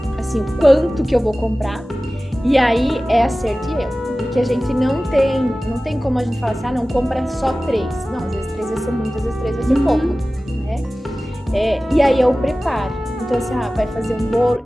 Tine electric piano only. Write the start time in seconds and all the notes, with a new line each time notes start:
0.02 G3 C4 D4 E4 B4
0.45 G3 C4 D4 E4 B4
0.88 G3 C4 D4 E4 A4
1.31 G3 C4 D4 E4 B4
1.60 G3 C4 D4 E4 B4
2.02 G3 C4 D4 E4 B4
2.31 A3 B3 D4 F#4 B4
2.74 A3 B3 D4 F#4 B4
3.16 A3 B3 D4 F#4 A4
3.60 A3 B3 D4 F#4 B4
3.88 A3 B3 D4 F#4 B4
4.31 A3 B3 D4 F#4 B4
4.60 G3 C4 D4 E4 B4
5.04 G3 C4 D4 E4 B4
5.45 G3 C4 D4 E4 A4
5.89 G3 C4 D4 E4 B4
6.18 G3 C4 D4 E4 B4
6.59 G3 C4 D4 E4 B4
6.88 G3 D4 E4 F#4 B4
7.32 G3 D4 F#4 B4
7.73 G3 D4 E4 F#4 A4
8.17 G3 D4 E4 F#4 B4
8.45 G3 D4 E4 F#4 B4
8.88 G3 D4 E4 F#4 B4
9.17 G3 C4 D4 E4 B4
9.60 G3 C4 D4 E4 B4
10.02 G3 C4 D4 E4 A4
10.46 G3 C4 D4 E4 B4
10.75 G3 C4 D4 E4 B4
11.16 G3 C4 D4 E4 B4
11.45 A3 B3 D4 F#4 B4
11.89 A3 B3 D4 F#4 B4
12.31 A3 B3 D4 F#4 A4
12.75 A3 B3 D4 F#4 B4
13.04 A3 B3 D4 F#4 B4
13.46 A3 B3 D4 F#4 B4
13.75 G3 C4 D4 E4 B4
14.18 G3 C4 D4 E4 B4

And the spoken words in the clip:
Assim, o quanto que eu vou comprar. E aí é acerto e erro. Porque a gente não tem, não tem como a gente falar assim, ah, não, compra só três. Não, às vezes três vai ser muito, às vezes três vai ser Uhum. pouco, né? É, e aí é o preparo. Então, assim, ah, vai fazer um bolo.